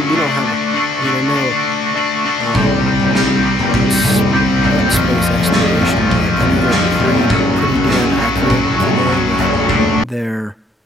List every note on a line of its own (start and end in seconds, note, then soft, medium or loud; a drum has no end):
0.00 0.13 F#2 medium
0.00 0.14 F#2 medium
0.00 0.14 C#3 medium
0.00 0.14 F#3 medium
0.00 0.15 A3 medium
0.00 0.14 C#4 medium
0.00 0.13 F#4 medium
0.15 0.44 D3 medium
0.15 0.46 A3 medium
0.15 0.46 D4 medium
0.15 0.47 F#4 medium
0.46 0.75 D3 medium
0.46 0.63 A3 medium
0.46 0.61 D4 medium
0.46 0.60 F#4 medium
0.61 0.76 A3 soft
0.61 0.76 D4 medium
0.61 0.77 F#4 medium
0.76 1.04 D3 medium
0.76 0.92 A3 medium
0.76 0.90 D4 medium
0.76 0.89 F#4 medium
0.90 1.05 A3 soft
0.90 1.05 D4 soft
0.90 1.06 F#4 medium
1.05 1.50 D3 medium
1.05 1.21 A3 medium
1.05 1.20 D4 medium
1.05 1.19 F#4 medium
1.20 1.51 A3 medium
1.20 1.50 D4 medium
1.20 1.49 F#4 medium
1.35 1.94 D3 medium
1.35 1.94 A3 medium
1.35 1.95 D4 medium
1.50 1.82 A3 medium
1.50 1.80 D4 medium
1.50 1.78 F#4 medium
1.80 1.94 A3 soft
1.80 1.95 D4 medium
1.80 1.96 F#4 medium
1.94 2.22 D3 medium
1.94 2.23 A3 medium
1.94 2.24 D4 medium
1.94 2.25 F#4 medium
2.23 2.52 D3 medium
2.23 2.41 A3 medium
2.23 2.40 D4 medium
2.23 2.38 F#4 medium
2.40 2.54 A3 soft
2.40 2.53 D4 medium
2.40 2.52 F#4 medium
2.53 3.46 C2 medium
2.53 3.12 C3 medium
2.53 2.83 D#3 medium
2.53 2.84 G3 medium
2.53 2.85 C4 medium
2.53 2.86 G4 medium
2.53 kick loud
2.53 floor tom medium
2.84 3.13 D#3 medium
2.84 2.99 G3 medium
2.84 2.99 C4 medium
2.84 2.97 G4 medium
2.98 3.14 G3 medium
2.98 3.15 C4 medium
2.98 3.15 G4 medium
2.98 floor tom medium
3.13 3.58 C3 medium
3.13 3.42 D#3 medium
3.13 3.30 G3 medium
3.13 3.29 C4 medium
3.13 3.27 G4 medium
3.13 snare medium
3.29 3.43 G3 soft
3.29 3.44 C4 medium
3.29 3.44 G4 medium
3.43 3.72 C3 medium
3.43 3.88 D#3 medium
3.43 3.59 G3 medium
3.43 3.58 C4 medium
3.43 3.57 G4 medium
3.58 3.89 G3 medium
3.58 3.87 C4 medium
3.58 3.86 G4 medium
3.58 floor tom medium
3.73 3.96 C2 medium
3.73 4.31 C3 medium
3.73 4.32 G3 medium
3.73 4.32 C4 medium
3.73 kick medium
3.87 4.19 G3 medium
3.87 4.17 C4 medium
3.87 4.15 G4 medium
4.04 4.72 C2 medium
4.04 floor tom medium
4.04 mid tom medium
4.17 4.31 G3 soft
4.17 4.32 C4 medium
4.17 4.32 G4 medium
4.31 4.89 C3 medium
4.31 4.60 D#3 medium
4.31 4.61 G3 medium
4.31 4.61 C4 medium
4.31 4.62 G4 medium
4.61 4.91 C3 medium
4.61 4.90 D#3 medium
4.61 4.78 G3 medium
4.61 4.77 C4 medium
4.61 4.75 G4 medium
4.61 floor tom medium
4.76 4.91 G3 medium
4.76 4.91 C4 medium
4.76 4.90 G4 medium
4.76 mid tom medium
4.92 5.50 F2 medium
4.92 5.84 F2 medium
4.92 5.51 C3 medium
4.92 5.20 F3 medium
4.92 5.22 A3 medium
4.92 5.22 C4 medium
4.92 5.23 F4 medium
4.92 kick loud
4.92 floor tom medium
5.21 5.38 F3 medium
5.21 5.38 A3 medium
5.21 5.37 C4 medium
5.21 5.35 F4 medium
5.36 5.51 F3 soft
5.36 5.52 A3 medium
5.36 5.52 C4 medium
5.36 5.52 F4 medium
5.36 floor tom medium
5.51 5.96 F2 medium
5.51 5.97 C3 medium
5.51 5.68 F3 medium
5.51 5.68 A3 medium
5.51 5.66 C4 medium
5.51 5.65 F4 medium
5.51 snare medium
5.66 5.79 F3 soft
5.66 5.81 A3 medium
5.66 5.81 C4 medium
5.66 5.82 F4 medium
5.80 6.09 F2 medium
5.80 6.09 C3 medium
5.80 5.96 F3 medium
5.80 5.96 A3 medium
5.80 5.94 C4 medium
5.80 5.93 F4 medium
5.80 mid tom medium
5.94 6.27 F3 medium
5.94 6.27 A3 medium
5.94 6.25 C4 medium
5.94 6.24 F4 medium
5.94 floor tom medium
6.10 6.69 F2 medium
6.10 6.34 F2 medium
6.10 6.70 C3 medium
6.10 6.70 F3 medium
6.10 kick medium
6.25 6.57 F3 medium
6.25 6.57 A3 medium
6.25 6.55 C4 medium
6.25 6.54 F4 medium
6.40 7.10 F2 medium
6.40 floor tom medium
6.40 mid tom medium
6.55 6.70 F3 medium
6.55 6.71 A3 medium
6.55 6.71 C4 medium
6.55 6.71 F4 medium
6.70 7.28 F2 medium
6.70 7.28 C3 medium
6.70 6.99 F3 medium
6.70 7.00 A3 medium
6.70 7.00 C4 medium
6.70 7.01 F4 medium
6.70 snare medium
6.99 7.28 F2 medium
6.99 7.28 C3 medium
6.99 7.15 F3 medium
6.99 7.15 A3 medium
6.99 7.14 C4 medium
6.99 7.12 F4 medium
6.99 floor tom medium
7.14 7.29 F3 soft
7.14 7.30 A3 medium
7.14 7.28 C4 medium
7.14 7.28 F4 medium
7.14 mid tom medium
7.29 7.87 F#2 medium
7.29 8.22 F#2 medium
7.29 7.87 C#3 medium
7.29 7.57 F#3 medium
7.29 7.57 A3 medium
7.29 7.58 C#4 medium
7.29 7.59 F#4 medium
7.29 kick loud
7.29 floor tom medium
7.58 7.75 F#3 medium
7.58 7.74 A3 medium
7.58 7.73 C#4 medium
7.58 7.72 F#4 medium
7.74 7.88 F#3 medium
7.74 7.88 A3 medium
7.74 7.89 C#4 medium
7.74 7.89 F#4 medium
7.74 floor tom medium
7.88 8.34 F#2 medium
7.88 8.34 C#3 medium
7.88 8.04 F#3 medium
7.88 8.03 A3 medium
7.88 8.02 C#4 medium
7.88 8.01 F#4 medium
7.88 snare medium
8.02 8.17 F#3 soft
8.02 8.18 A3 medium
8.02 8.19 C#4 medium
8.02 8.20 F#4 medium
8.18 8.47 F#2 medium
8.18 8.47 C#3 medium
8.18 8.34 F#3 medium
8.18 8.33 A3 medium
8.18 8.33 C#4 medium
8.18 8.32 F#4 medium
8.33 8.65 F#3 medium
8.33 8.64 A3 medium
8.33 8.63 C#4 medium
8.33 8.62 F#4 medium
8.33 floor tom medium
8.48 9.07 F#2 medium
8.48 8.73 F#2 medium
8.48 9.08 C#3 medium
8.48 9.08 F#3 medium
8.48 kick loud
8.63 8.95 F#3 soft
8.63 8.94 A3 medium
8.63 8.93 C#4 medium
8.63 8.92 F#4 medium
8.78 9.48 F#2 medium
8.78 floor tom medium
8.78 mid tom medium
8.93 9.08 F#3 medium
8.93 9.08 A3 medium
8.93 9.08 C#4 medium
8.93 9.09 F#4 medium
9.08 9.67 F#2 medium
9.08 9.67 C#3 medium
9.08 9.36 F#3 medium
9.08 9.37 A3 medium
9.08 9.38 C#4 loud
9.08 9.39 F#4 medium
9.37 9.67 F#2 medium
9.37 9.67 C#3 medium
9.37 9.53 F#3 medium
9.37 9.53 A3 medium
9.37 9.52 C#4 medium
9.37 9.51 F#4 medium
9.37 floor tom medium
9.52 9.67 F#3 medium
9.52 9.67 A3 medium
9.52 9.67 C#4 medium
9.52 9.66 F#4 medium
9.52 mid tom medium
9.68 10.04 D2 medium
9.68 10.04 D3 medium
9.68 9.96 F#3 medium
9.68 9.97 A3 medium
9.68 9.98 D4 medium
9.68 9.99 F#4 medium
9.68 kick loud
9.68 floor tom medium
9.98 10.04 F#3 medium
9.98 10.04 A3 medium
9.98 10.04 D4 medium
9.98 10.04 F#4 medium